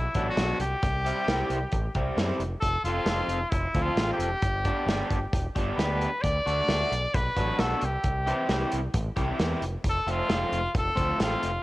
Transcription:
Already playing: trumpet E4
0.15 fingered electric bass A1, overdriven electric guitar F#3 B3 D4, kick, closed hi-hat
0.30 trumpet F#4
0.37 fingered electric bass B1, overdriven electric guitar F#3 B3 D4, snare, closed hi-hat
0.59 fingered electric bass C2, trumpet G4, closed hi-hat
0.83 fingered electric bass C2, kick, closed hi-hat
1.05 overdriven electric guitar G3 C4 E4 G4, closed hi-hat
1.28 fingered electric bass C2, overdriven electric guitar G3 C4 E4 G4, snare, closed hi-hat
1.50 fingered electric bass C2, closed hi-hat
1.72 fingered electric bass A1, kick, closed hi-hat
1.95 fingered electric bass C2, overdriven electric guitar G3 C4 E4 G4, kick, closed hi-hat
2.17 fingered electric bass F#2, overdriven electric guitar G3 C4 E4 G4, snare, closed hi-hat
2.39 fingered electric bass F1, closed hi-hat
2.61 fingered electric bass F1, trumpet A4, kick, closed hi-hat
2.84 fingered electric bass F1, overdriven electric guitar C4 F4 A4, trumpet F4, closed hi-hat
2.88 overdriven electric guitar F3
3.05 fingered electric bass F1, overdriven electric guitar F3 F4, snare, closed hi-hat
3.09 overdriven electric guitar C4 A4
3.28 fingered electric bass F1, closed hi-hat
3.50 fingered electric bass F1, trumpet E4, kick, closed hi-hat
3.74 fingered electric bass D2, overdriven electric guitar F3 C4 F4 A4, kick, closed hi-hat
3.82 trumpet F4
3.96 fingered electric bass A1, overdriven electric guitar F3 C4 F4 A4, snare, closed hi-hat
4.13 trumpet G4
4.19 fingered electric bass F1, closed hi-hat
4.42 fingered electric bass G1, kick, closed hi-hat
4.65 overdriven electric guitar B3 D4 G4, kick, closed hi-hat
4.86 fingered electric bass G1, overdriven electric guitar B3 D4 G4, snare, closed hi-hat
5.10 fingered electric bass G1, kick, closed hi-hat
5.33 fingered electric bass E1, kick, closed hi-hat
5.55 fingered electric bass G1, overdriven electric guitar B3 D4 G4, kick, closed hi-hat
5.75 fingered electric bass D2, overdriven electric guitar B3 D4, trumpet B4, closed hi-hat
5.79 overdriven electric guitar G4, snare
6.01 closed hi-hat
6.22 fingered electric bass D2, trumpet D5, kick, closed hi-hat
6.46 fingered electric bass D2, overdriven electric guitar A3 D4 F#4, closed hi-hat
6.68 fingered electric bass D2, overdriven electric guitar A3 D4 F#4, snare, closed hi-hat
6.92 fingered electric bass B1, closed hi-hat
7.14 fingered electric bass B1, trumpet B4, kick, closed hi-hat
7.36 fingered electric bass A1, overdriven electric guitar F#3 B3 D4 F#4, kick, closed hi-hat
7.58 fingered electric bass B1, overdriven electric guitar F#3 B3 D4 F#4, trumpet A4, snare, closed hi-hat
7.81 fingered electric bass C2, trumpet G4, closed hi-hat
8.04 fingered electric bass C2, kick, closed hi-hat
8.27 overdriven electric guitar E3 C4 E4 G4, closed hi-hat
8.48 fingered electric bass C2, overdriven electric guitar E3 C4 E4 G4, snare, closed hi-hat
8.71 fingered electric bass C2, closed hi-hat
8.94 fingered electric bass A1, kick, closed hi-hat
9.16 fingered electric bass C2, overdriven electric guitar E3 C4 E4 G4, kick, closed hi-hat
9.39 fingered electric bass E2, overdriven electric guitar E3 C4 E4 G4, snare, closed hi-hat
9.61 fingered electric bass F1, closed hi-hat
9.84 fingered electric bass F1, kick, closed hi-hat
9.89 trumpet A4
10.07 fingered electric bass F1, overdriven electric guitar F3 A3 C4 F4, closed hi-hat
10.11 trumpet F4
10.29 fingered electric bass F1, overdriven electric guitar F3 A3 C4 F4, snare, closed hi-hat
10.52 fingered electric bass F1, closed hi-hat
10.74 fingered electric bass F1, trumpet A4, kick, closed hi-hat
10.95 fingered electric bass D2, overdriven electric guitar F3 A3 C4 F4, kick, closed hi-hat
11.18 fingered electric bass A1, overdriven electric guitar F3 A3 C4 F4, trumpet F4, snare, closed hi-hat
11.43 fingered electric bass F1, closed hi-hat

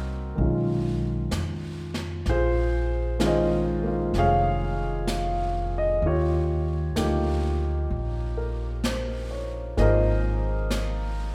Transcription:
Already playing: upright bass C2, grand piano F#3 A#3 C4 D#4 F#4 A#4
0.35 upright bass B1, grand piano D#3 G#3 C#4, brush sweep
0.40 grand piano F4
1.31 upright bass F2, brush sweep, snare, hi-hat pedal
1.94 snare
2.26 upright bass A#1, grand piano F4 G#4 C5, brush sweep, snare
3.19 grand piano D#3 G#3 C#4 F4, brush sweep, snare, hi-hat pedal
3.25 grand piano G#4 C5 D#5
3.83 grand piano A#3 D#4 F4
4.13 upright bass F1, brush sweep, snare
4.18 grand piano G#4 C#5 F5
5.07 brush sweep, snare, hi-hat pedal
5.78 grand piano D#5
6.01 upright bass D#2, brush sweep
6.06 grand piano F4 G4 C#5
6.96 upright bass D2, grand piano F3 A#3 D#4 G4, brush sweep, snare, hi-hat pedal
7.90 upright bass A#1, brush sweep
8.37 grand piano A#4
8.84 grand piano C5, brush sweep, snare, hi-hat pedal
9.31 grand piano C#5
9.77 upright bass G#1, grand piano F3 A#3 D#4 G#4 C5 D#5, brush sweep, snare
9.81 grand piano A#4
10.70 brush sweep, snare, hi-hat pedal

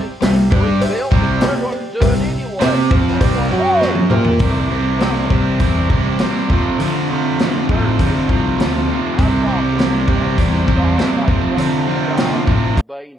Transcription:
0.21 fingered electric bass C2, overdriven electric guitar C3 G3, grand piano G4 C5 E5, snare, open hi-hat, cowbell
0.51 fingered electric bass G2, overdriven electric guitar G3 D4 G4, kick, cowbell
0.81 grand piano G4 C5 E5, muted overdriven electric guitar stroke, muted fingered electric bass stroke, open hi-hat, cowbell
1.11 fingered electric bass C2, overdriven electric guitar C3 G3 C4, kick
1.41 grand piano G4 C5 D5, snare, open hi-hat, cowbell
1.72 cowbell
2.00 fingered electric bass C2, overdriven electric guitar C3 G3, grand piano G4 C5 E5, kick, open hi-hat, cowbell
2.59 fingered electric bass C3, overdriven electric guitar C4 G4 C5, grand piano G4 C5 E5, snare, open hi-hat, cowbell
2.91 fingered electric bass F2, overdriven electric guitar F3 C4 F4, kick, cowbell
3.07 snare
3.20 fingered electric bass C2, overdriven electric guitar C3 G3 C4, grand piano G4 C5 D5, kick, open hi-hat, cowbell
3.50 fingered electric bass F#2, overdriven electric guitar F#3 C#4 F#4, grand piano F#4 C#5 F#5
3.81 snare, cowbell
3.95 high tom
4.09 fingered electric bass A#2, overdriven electric guitar A#3 F4 A#4, grand piano G4 C5 E5, mid tom, cowbell
4.24 floor tom
4.39 fingered electric bass C2, overdriven electric guitar C3 E3 G3 C4 E4, kick, open hi-hat
4.69 overdriven electric guitar C3 E3 G3 C4 E4
5.00 overdriven electric guitar C3 E3 G3 C4 E4, snare, open hi-hat
5.29 overdriven electric guitar C3 E3 G3 C4 E4, fingered electric bass C3, kick
5.59 fingered electric bass E2, overdriven electric guitar C3 E3 G3 C4 E4, kick, open hi-hat
5.89 overdriven electric guitar C3 E3 G3 C4 E4, fingered electric bass C3, kick
6.19 overdriven electric guitar C3 E3 G3 C4 E4, snare, open hi-hat
6.36 snare
6.50 fingered electric bass F2, overdriven electric guitar F2 C3 F3 A3 C4 F4, kick
6.79 overdriven electric guitar F2 C3 F3 A3 C4 F4, fingered electric bass D3, open hi-hat
7.09 overdriven electric guitar F2 C3 F3 A3 C4 F4
7.38 overdriven electric guitar F2 C3 F3 A3 C4 F4, snare, open hi-hat
7.69 overdriven electric guitar F2 C3 F3 A3 C4, fingered electric bass A2, kick
7.73 overdriven electric guitar F4
7.99 overdriven electric guitar F2 C3 F3 A3 C4 F4, fingered electric bass D3, kick, open hi-hat
8.29 fingered electric bass C2, overdriven electric guitar F2 C3 F3 A3 C4 F4, kick
8.59 fingered electric bass D2, overdriven electric guitar F2 C3 F3 A3 C4 F4, snare, open hi-hat
8.89 overdriven electric guitar F2 C3 F3 A3 C4 F4
9.18 fingered electric bass C2, overdriven electric guitar C3 E3 G3 C4 E4, kick, open hi-hat
9.47 overdriven electric guitar C3 E3 G3 C4 E4
9.76 overdriven electric guitar C3 E3 G3 C4 E4, snare, open hi-hat
10.07 overdriven electric guitar C3 E3 G3 C4 E4, fingered electric bass C3, kick
10.37 fingered electric bass E2, overdriven electric guitar C3 E3 G3 C4 E4, kick, open hi-hat
10.65 fingered electric bass E2, overdriven electric guitar C3 E3 G3 C4 E4, kick
10.95 overdriven electric guitar C3 E3 G3 C4 E4, open hi-hat
11.00 snare
11.25 overdriven electric guitar F2 C3 F3 A3 C4 F4, fingered electric bass F2, kick
11.55 overdriven electric guitar F2 C3 F3 A3 C4 F4, fingered electric bass D3, open hi-hat
11.85 overdriven electric guitar F2 C3 F3 A3 C4 F4
12.16 overdriven electric guitar F2 C3 F3 A3 C4 F4, snare, open hi-hat
12.46 overdriven electric guitar F2 C3 F3 A3 C4 F4, fingered electric bass A2, kick
12.75 overdriven electric guitar F2 C3 F3 A3 C4 F4, fingered electric bass D3, kick, open hi-hat

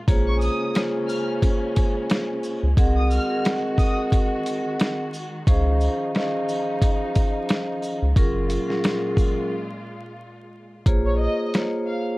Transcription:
0.07 analog synth bass A#1, string section C#3 G#3 C#4, vibraphone A#3 F4 G#4 C5 C#5, kick, closed hi-hat, sleigh bells
0.27 violin section C#6
0.41 violin section D#6, shaker, sleigh bells
0.75 vibraphone A#3 F4 G#4 C5 C#5, snare, closed hi-hat, sleigh bells
1.07 violin section F6, shaker, sleigh bells
1.42 kick, closed hi-hat, sleigh bells
1.76 kick, closed hi-hat, shaker, sleigh bells
2.10 snare, closed hi-hat, sleigh bells
2.43 shaker, sleigh bells
2.63 analog synth bass C#2
2.77 analog synth bass C2, string section D#3 F#4, vibraphone C4 G#4 A#4 D#5 F#5, kick, closed hi-hat, sleigh bells
2.96 violin section D#6
3.11 violin section F6, shaker, sleigh bells
3.29 vibraphone C4 G#4 A#4 D#5 F#5
3.45 snare, closed hi-hat, sleigh bells
3.78 violin section D#6, kick, shaker, sleigh bells
4.12 kick, closed hi-hat, sleigh bells
4.46 closed hi-hat, shaker, sleigh bells
4.80 snare, closed hi-hat, sleigh bells
5.13 shaker, sleigh bells
5.46 analog synth bass C#2, string section F3 D#4, vibraphone C#4 G#4 C5 D#5 F5, kick, closed hi-hat, sleigh bells
5.81 shaker, sleigh bells
6.15 vibraphone C#4 G#4 C5 D#5 F5, snare, closed hi-hat, sleigh bells
6.49 shaker, sleigh bells
6.82 kick, closed hi-hat, sleigh bells
7.16 kick, closed hi-hat, shaker, sleigh bells
7.49 snare, closed hi-hat, sleigh bells
7.82 shaker, sleigh bells
8.03 analog synth bass C#2
8.16 analog synth bass F#1, string section A#2 G#3 F4, vibraphone F#3 C#4 F4 G#4 A#4, kick, closed hi-hat, sleigh bells
8.50 closed hi-hat, shaker, sleigh bells
8.68 vibraphone F#3 C#4 F4 G#4 A#4, snare
8.84 snare, closed hi-hat, sleigh bells
9.17 kick, shaker, sleigh bells
10.86 analog synth bass A#1, vibraphone A#3 F4 G#4 C5 C#5, kick, closed hi-hat
11.05 violin section C#5
11.19 violin section D#5
11.54 vibraphone A#3 F4 G#4 C5 C#5, snare, closed hi-hat
11.86 violin section F5

